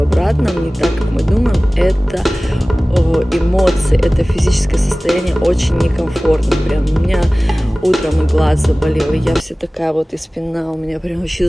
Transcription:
Already playing: D2
0.12 kick, cross-stick, closed hi-hat
0.30 closed hi-hat
0.39 cross-stick
0.48 snare, closed hi-hat
0.57 B1, cross-stick
0.75 open hi-hat
0.83 A1, cross-stick, snare, closed hi-hat
1.01 cross-stick, closed hi-hat
1.19 closed hi-hat
1.28 kick, cross-stick
1.37 G1, kick
1.46 A1, cross-stick
1.54 G1, kick, closed hi-hat
1.63 cross-stick
1.72 closed hi-hat
1.81 cross-stick
1.90 closed hi-hat
2.08 cross-stick
2.17 open hi-hat
2.25 cross-stick, snare, closed hi-hat
2.35 open hi-hat
2.43 B1, open hi-hat
2.52 cross-stick
2.61 closed hi-hat
2.70 cross-stick
2.79 kick
2.96 kick, cross-stick, closed hi-hat
3.14 cross-stick, closed hi-hat
3.32 snare, closed hi-hat
3.41 A1, cross-stick
3.59 cross-stick, open hi-hat
3.67 G1, snare, closed hi-hat
3.85 cross-stick
4.03 cross-stick, closed hi-hat
4.12 kick
4.21 kick
4.30 cross-stick
4.38 G1, kick, closed hi-hat
4.47 cross-stick
4.56 closed hi-hat
4.74 cross-stick, closed hi-hat
4.91 cross-stick
5.00 open hi-hat
5.09 snare, closed hi-hat
5.18 cross-stick, open hi-hat
5.27 B1, open hi-hat
5.36 cross-stick
5.45 closed hi-hat
5.63 kick, cross-stick
5.65 cross-stick
5.67 cross-stick
5.69 cross-stick
5.72 cross-stick
5.74 cross-stick
5.76 cross-stick
5.78 cross-stick
5.80 kick, cross-stick, closed hi-hat
5.98 closed hi-hat
6.07 cross-stick
6.16 snare, closed hi-hat
6.25 A1, cross-stick
6.34 closed hi-hat
6.43 open hi-hat
6.51 G1, cross-stick, snare, closed hi-hat
6.69 cross-stick, closed hi-hat
6.87 closed hi-hat
6.96 B1, kick, cross-stick
7.05 F1, kick
7.14 cross-stick, open hi-hat
7.22 A1, kick, closed hi-hat
7.32 cross-stick
7.40 closed hi-hat
7.49 cross-stick
7.58 closed hi-hat
7.76 cross-stick
7.85 open hi-hat
7.94 cross-stick, snare, closed hi-hat
8.03 open hi-hat
8.11 D2, open hi-hat
8.20 cross-stick
8.29 closed hi-hat
8.38 cross-stick
8.47 kick
8.64 kick, cross-stick, closed hi-hat
8.82 cross-stick, closed hi-hat
9.00 snare, closed hi-hat
9.09 B1, cross-stick
9.27 cross-stick, open hi-hat
9.36 A1, snare, closed hi-hat

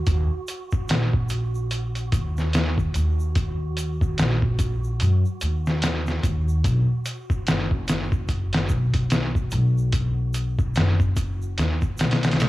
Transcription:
Already playing: F#4
0.07 D#2, kick, closed hi-hat, shaker
0.48 closed hi-hat, shaker
0.71 kick, shaker
0.89 A#1, snare, closed hi-hat, shaker
1.13 kick
1.29 closed hi-hat, shaker
1.55 shaker
1.71 closed hi-hat, shaker
1.95 closed hi-hat, shaker
2.12 D#2, kick, closed hi-hat, shaker
2.37 snare, shaker
2.53 snare, closed hi-hat, shaker
2.78 kick, shaker
2.94 D#2, closed hi-hat, shaker
3.20 shaker
3.35 kick, closed hi-hat, shaker
3.77 closed hi-hat, shaker
4.01 kick, shaker
4.18 A#1, snare, closed hi-hat, shaker
4.42 kick
4.59 kick, closed hi-hat, shaker
4.84 shaker
5.00 F#2, closed hi-hat, shaker
5.25 shaker
5.41 D#2, closed hi-hat, shaker
5.66 snare, shaker
5.82 snare, closed hi-hat, shaker
6.06 snare, shaker
6.23 D#2, kick, closed hi-hat, shaker
6.48 shaker
6.64 B1, kick, closed hi-hat, shaker
7.06 closed hi-hat, shaker
7.30 kick, shaker
7.47 F#1, snare, closed hi-hat, shaker
7.71 kick
7.88 snare, closed hi-hat, shaker
8.12 kick, shaker
8.29 kick, closed hi-hat, shaker
8.53 snare, closed hi-hat, shaker
8.69 B1, kick, shaker
8.94 kick, closed hi-hat, shaker
9.10 snare, closed hi-hat, shaker
9.35 kick, shaker
9.51 B1, closed hi-hat, shaker
9.78 shaker
9.92 kick, closed hi-hat, shaker
10.34 closed hi-hat, shaker
10.59 kick, shaker
10.75 F#1, snare, closed hi-hat, shaker
11.00 kick, shaker
11.16 kick, closed hi-hat, shaker
11.42 shaker
11.58 D#2, snare, closed hi-hat, shaker
11.82 kick, shaker
11.98 B1, snare, closed hi-hat, shaker
12.11 snare, closed hi-hat
12.23 snare, closed hi-hat, shaker
12.31 snare, closed hi-hat
12.40 snare, closed hi-hat, shaker

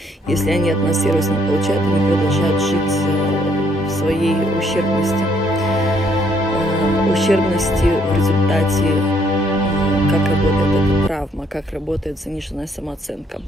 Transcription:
0.26 G2 D4 G4 B4
0.76 D4
1.26 G4
1.77 B3
2.28 D3
2.79 D4
3.28 G4
3.77 B3
4.23 G2 E4 A4 C5
4.72 E4
5.21 A4
5.69 C4
6.18 G2
6.66 E4
7.13 A4
7.61 C4
8.08 G2 D4 G4 B4
8.56 D4
9.05 G4
9.54 B3
10.03 D3
10.51 D4
10.99 G4

